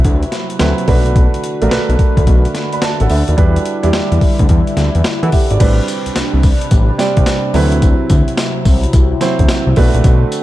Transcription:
Already playing: analog synth pad C3 F#3 E4 B4, grand piano F#3 C4 E4 B4
0.04 analog synth bass D2, kick, closed hi-hat
0.23 closed hi-hat
0.32 snare, closed hi-hat
0.50 closed hi-hat
0.59 analog synth bass D2, grand piano F#3 C4 E4 B4, snare, closed hi-hat
0.78 closed hi-hat
0.88 analog synth bass B1, analog synth pad D3 A3 F#4, grand piano A3 D4 F#4 B4, kick, open hi-hat
1.06 closed hi-hat
1.16 kick, closed hi-hat
1.34 closed hi-hat
1.44 closed hi-hat
1.62 analog synth bass A1, grand piano A3 D4 F#4 A#4, closed hi-hat
1.69 analog synth bass B1, grand piano B4, snare, closed hi-hat
1.89 analog synth bass B1, closed hi-hat
1.99 kick, closed hi-hat
2.17 analog synth bass D2, kick, closed hi-hat
2.27 analog synth bass B1, kick, closed hi-hat
2.45 closed hi-hat
2.55 snare, closed hi-hat
2.73 grand piano D5 B5, closed hi-hat
2.82 grand piano A5, snare, closed hi-hat
3.00 analog synth bass A1, grand piano A4 F#5, closed hi-hat
3.10 analog synth bass D2, grand piano E5, open hi-hat
3.28 analog synth bass D#2, grand piano F#4 D5, closed hi-hat
3.37 analog synth bass E2, grand piano G3 D4 E4 B4, analog synth pad G3 E4, kick, closed hi-hat
3.56 closed hi-hat
3.65 closed hi-hat
3.83 analog synth bass E2, grand piano G3 D4 E4 G4, closed hi-hat
3.93 snare, closed hi-hat
4.12 analog synth bass E2, closed hi-hat
4.21 kick, open hi-hat
4.39 analog synth bass D2, kick, closed hi-hat
4.49 analog synth bass E2, kick, closed hi-hat
4.67 closed hi-hat
4.77 analog synth bass D2, snare, closed hi-hat
4.95 analog synth bass E2, closed hi-hat
5.04 snare, closed hi-hat
5.23 analog synth bass E3, grand piano A4 F#5, closed hi-hat
5.32 grand piano G4 E5, kick, open hi-hat
5.50 analog synth bass G#1, grand piano F#4 D5, closed hi-hat
5.60 analog synth bass A1, analog synth pad C3 G3 D4 B4, grand piano G3 C4 D4 B4, kick, closed hi-hat, crash, tambourine
5.88 closed hi-hat, tambourine
6.06 analog synth bass C2, closed hi-hat
6.16 analog synth bass C2, snare, closed hi-hat, tambourine
6.34 analog synth bass C2
6.43 kick, open hi-hat, tambourine
6.61 closed hi-hat
6.71 analog synth bass A1, kick, closed hi-hat, tambourine
6.98 grand piano G3 C4 D4 D5, snare, closed hi-hat, tambourine
7.17 analog synth bass C2, kick, closed hi-hat
7.26 snare, closed hi-hat, tambourine
7.54 analog synth bass D2, grand piano F#3 C4 E4 B4, analog synth pad F#3 C4 E4, open hi-hat
7.72 closed hi-hat
7.82 kick, closed hi-hat, tambourine
8.10 analog synth bass D2, kick, closed hi-hat, tambourine
8.28 closed hi-hat
8.37 snare, closed hi-hat, tambourine
8.65 analog synth bass C2, kick, open hi-hat, tambourine
8.83 closed hi-hat
8.93 analog synth bass C2, kick, closed hi-hat, tambourine
9.21 grand piano F#3 C4 E4 C5, snare, closed hi-hat, tambourine
9.39 analog synth bass D2, kick, closed hi-hat
9.49 snare, closed hi-hat, tambourine
9.67 analog synth bass C2
9.76 analog synth bass B1, analog synth pad D3 A3 F#4, grand piano A3 D4 F#4 B4, kick, open hi-hat
9.94 analog synth bass A#1, closed hi-hat
10.04 analog synth bass B1, kick, closed hi-hat, tambourine
10.32 closed hi-hat, tambourine

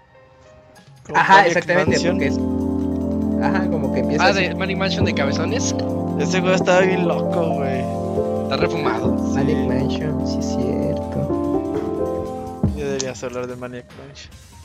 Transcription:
1.87 felt piano F2 G3 A3 C4, string section F3 A3 D4 G4
1.91 felt piano D4
5.00 felt piano G2 F3 A3 A#3, string section A3 C4
5.04 felt piano D4
5.10 felt piano C4
6.61 clean electric guitar E4 G4
6.81 clean electric guitar F4 A4
7.06 clean electric guitar A4 C5
7.26 clean electric guitar D5
7.50 clean electric guitar D5 F5
8.16 felt piano A4 C5
8.61 felt piano F4 A4
8.85 felt piano E4 G4
9.04 felt piano F2 G3 A3 C4, string section A3 D4
9.08 felt piano D4
9.96 finger snap
11.29 felt piano D4 F4
11.54 felt piano E4 G4
11.74 felt piano F4 A4, finger snap
11.98 felt piano A4 C5
12.19 string section C4 G4
12.63 kick, snare

